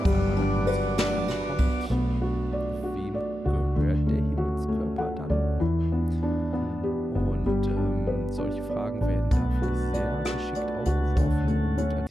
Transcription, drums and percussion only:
0.05 kick, ride
0.36 ride
0.67 ride
0.98 snare, ride
1.28 snare, ride
1.58 kick, ride
9.31 kick, closed hi-hat
9.63 closed hi-hat
9.94 closed hi-hat
10.25 cross-stick, closed hi-hat
10.55 closed hi-hat
10.85 closed hi-hat
11.17 kick, closed hi-hat
11.48 closed hi-hat
11.78 closed hi-hat

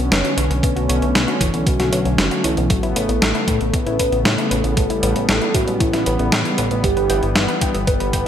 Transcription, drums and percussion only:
0.12 snare, closed hi-hat
0.25 closed hi-hat
0.38 closed hi-hat
0.51 closed hi-hat
0.63 kick, closed hi-hat
0.77 closed hi-hat
0.90 closed hi-hat
1.02 closed hi-hat
1.15 snare, closed hi-hat
1.28 closed hi-hat
1.41 kick, closed hi-hat
1.54 closed hi-hat
1.67 kick, closed hi-hat
1.80 snare, closed hi-hat
1.93 closed hi-hat
2.05 closed hi-hat
2.18 snare, closed hi-hat
2.31 closed hi-hat
2.44 closed hi-hat
2.57 closed hi-hat
2.70 kick, closed hi-hat
2.83 closed hi-hat
2.96 closed hi-hat
3.09 closed hi-hat
3.22 snare, closed hi-hat
3.35 closed hi-hat
3.48 kick, closed hi-hat
3.61 closed hi-hat
3.74 kick, closed hi-hat
3.87 closed hi-hat
3.99 kick, closed hi-hat
4.12 closed hi-hat
4.25 snare, closed hi-hat
4.38 closed hi-hat
4.51 closed hi-hat
4.64 closed hi-hat
4.77 kick, closed hi-hat
4.90 closed hi-hat
5.03 closed hi-hat
5.16 closed hi-hat
5.29 snare, closed hi-hat
5.42 closed hi-hat
5.54 kick, closed hi-hat
5.68 closed hi-hat
5.80 kick, closed hi-hat
5.93 snare, closed hi-hat
6.06 closed hi-hat
6.19 closed hi-hat
6.32 snare, closed hi-hat
6.45 closed hi-hat
6.58 closed hi-hat
6.71 closed hi-hat
6.84 kick, closed hi-hat
6.97 closed hi-hat
7.10 closed hi-hat
7.23 closed hi-hat
7.36 snare, closed hi-hat
7.48 closed hi-hat
7.61 kick, closed hi-hat
7.75 closed hi-hat
7.87 kick, closed hi-hat
8.00 closed hi-hat
8.13 kick, closed hi-hat

